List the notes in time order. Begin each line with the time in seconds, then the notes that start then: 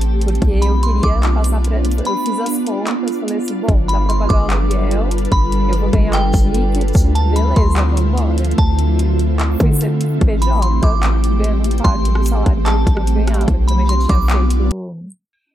Already playing: A1 A3 C4 G4 A5
0.01 closed hi-hat
0.21 closed hi-hat
0.28 closed hi-hat
0.35 closed hi-hat
0.42 B1 B3 D4 F4, kick, closed hi-hat
0.62 B5, closed hi-hat
0.83 C6, closed hi-hat
1.03 B1 D6, kick, closed hi-hat
1.23 clap, closed hi-hat
1.44 closed hi-hat
1.64 closed hi-hat
1.85 closed hi-hat
1.91 closed hi-hat
1.98 closed hi-hat
2.05 B5, closed hi-hat
2.26 closed hi-hat
2.46 closed hi-hat
2.67 closed hi-hat
2.87 clap, closed hi-hat
3.08 closed hi-hat
3.28 closed hi-hat
3.48 closed hi-hat
3.68 G1 G3 A4 B4, kick, closed hi-hat
3.88 B5, closed hi-hat
4.09 C6, closed hi-hat
4.29 G1 D6, kick, closed hi-hat
4.50 clap, closed hi-hat
4.71 closed hi-hat
4.91 closed hi-hat
5.11 closed hi-hat
5.18 closed hi-hat
5.25 closed hi-hat
5.32 G1 B5, kick, closed hi-hat
5.52 closed hi-hat
5.73 closed hi-hat
5.93 G1, kick, closed hi-hat
6.13 G5, clap, closed hi-hat
6.34 G1, kick, closed hi-hat
6.54 closed hi-hat
6.75 closed hi-hat
6.81 closed hi-hat
6.88 closed hi-hat
6.95 D2 D3 A3 C4 E4, kick, closed hi-hat
7.15 A5, closed hi-hat
7.36 B5, closed hi-hat
7.56 D2 C6, kick, closed hi-hat
7.76 clap, closed hi-hat
7.97 closed hi-hat
8.18 closed hi-hat
8.38 closed hi-hat
8.45 closed hi-hat
8.51 closed hi-hat
8.58 D2 A5, kick, closed hi-hat
8.79 closed hi-hat
8.99 closed hi-hat
9.19 closed hi-hat
9.39 clap, closed hi-hat
9.60 D3, kick, closed hi-hat
9.81 closed hi-hat
10.01 closed hi-hat
10.21 A1 A3 C4 G4, kick, closed hi-hat
10.42 B5, closed hi-hat
10.62 C6, closed hi-hat
10.83 A1 D6, kick, closed hi-hat
11.03 clap, closed hi-hat
11.24 closed hi-hat
11.44 closed hi-hat
11.64 closed hi-hat
11.71 closed hi-hat
11.78 closed hi-hat
11.84 A1 C6, kick, closed hi-hat
12.05 closed hi-hat
12.15 cross-stick
12.26 closed hi-hat
12.46 A1, kick, closed hi-hat
12.65 A5, clap, closed hi-hat
12.87 A1, kick, closed hi-hat
12.97 cross-stick
13.07 closed hi-hat
13.27 cross-stick, closed hi-hat
13.34 closed hi-hat
13.41 closed hi-hat
13.48 B1 B3 D4 F4, kick, closed hi-hat
13.68 B5, closed hi-hat
13.89 C6, closed hi-hat
14.09 B1 D6, kick, closed hi-hat
14.29 clap, closed hi-hat
14.50 closed hi-hat